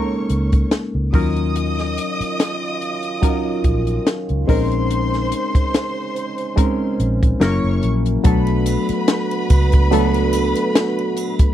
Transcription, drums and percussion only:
0.30 closed hi-hat
0.52 kick, closed hi-hat
0.71 snare, closed hi-hat
1.14 kick, open hi-hat
1.37 closed hi-hat
1.56 closed hi-hat
1.79 snare, closed hi-hat
1.98 closed hi-hat
2.21 closed hi-hat
2.40 snare, closed hi-hat
2.82 closed hi-hat
3.03 closed hi-hat
3.23 kick, closed hi-hat
3.64 kick, closed hi-hat
3.87 closed hi-hat
4.07 snare, closed hi-hat
4.29 closed hi-hat
4.49 kick, open hi-hat
4.72 closed hi-hat
4.90 closed hi-hat
5.14 snare, closed hi-hat
5.32 closed hi-hat
5.55 kick, closed hi-hat
5.74 snare, closed hi-hat
6.16 closed hi-hat
6.38 closed hi-hat
6.58 kick, closed hi-hat
7.00 closed hi-hat
7.23 kick, closed hi-hat
7.41 snare, closed hi-hat
7.83 closed hi-hat
8.06 closed hi-hat
8.24 kick, closed hi-hat, muted triangle
8.47 closed hi-hat, muted triangle
8.66 closed hi-hat, triangle
8.89 closed hi-hat, muted triangle
9.08 snare, closed hi-hat, muted triangle
9.31 closed hi-hat, muted triangle
9.50 kick, closed hi-hat, triangle
9.72 kick, closed hi-hat, muted triangle
9.92 closed hi-hat, muted triangle
10.14 closed hi-hat, muted triangle
10.33 closed hi-hat, triangle
10.56 closed hi-hat, muted triangle
10.75 snare, closed hi-hat, muted triangle
10.99 muted triangle
11.17 closed hi-hat, triangle
11.39 kick, closed hi-hat, muted triangle

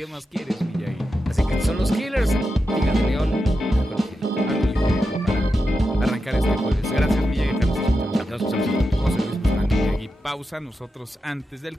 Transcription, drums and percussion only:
0.36 snare
0.50 snare
0.61 high tom
0.74 high tom
0.87 mid tom
1.00 mid tom
1.12 floor tom
1.26 floor tom
1.38 kick, closed hi-hat
1.64 kick, closed hi-hat
1.79 closed hi-hat
1.90 snare, closed hi-hat
2.17 closed hi-hat
2.42 closed hi-hat
2.56 kick
2.69 open hi-hat
2.82 kick
2.94 snare, closed hi-hat
3.19 snare, closed hi-hat
3.46 kick, closed hi-hat
3.72 kick, closed hi-hat
3.97 snare, closed hi-hat
4.23 closed hi-hat
4.38 closed hi-hat
4.49 closed hi-hat
4.63 kick
4.76 open hi-hat
4.89 kick
5.02 snare, closed hi-hat
5.27 kick, snare, closed hi-hat
5.54 kick, closed hi-hat
5.79 kick, closed hi-hat
6.05 snare, closed hi-hat
6.31 closed hi-hat
6.46 closed hi-hat
6.57 closed hi-hat
6.72 kick, snare
6.84 open hi-hat
6.98 kick
7.10 snare, closed hi-hat
7.35 snare, closed hi-hat
7.62 kick, closed hi-hat
7.87 kick, closed hi-hat
8.13 snare, closed hi-hat
8.40 closed hi-hat
8.66 closed hi-hat
8.80 kick, snare
8.92 kick, open hi-hat
9.07 kick
9.19 snare, closed hi-hat
9.44 kick, snare, closed hi-hat
9.71 kick, crash

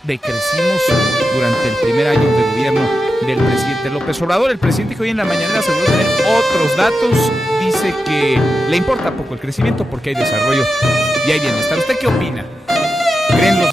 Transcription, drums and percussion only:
0.91 darbuka dum, frame drum
1.53 darbuka tek, frame drum
2.15 darbuka dum, frame drum
2.31 darbuka ka
2.76 darbuka tek, frame drum
2.93 darbuka ka
3.08 darbuka ka
3.39 darbuka dum, frame drum
4.01 darbuka tek, frame drum
4.62 darbuka dum, frame drum
4.78 darbuka ka
5.25 darbuka tek, frame drum
5.40 darbuka ka
5.57 darbuka ka
5.87 darbuka dum, frame drum
6.49 darbuka tek, frame drum
7.12 darbuka dum, frame drum
7.28 darbuka ka
7.74 darbuka tek, frame drum
7.89 darbuka ka
8.05 darbuka ka
8.36 darbuka dum, frame drum
8.82 darbuka ka
8.97 darbuka tek, frame drum
9.58 darbuka dum, frame drum
9.75 darbuka ka
9.90 darbuka ka
10.21 darbuka tek, frame drum
10.36 darbuka ka
10.51 darbuka ka
10.82 darbuka dum, frame drum
11.44 darbuka tek, frame drum
12.06 darbuka dum, frame drum
12.22 darbuka ka
12.68 darbuka tek, frame drum
12.85 darbuka ka
12.99 darbuka ka
13.30 darbuka dum, frame drum

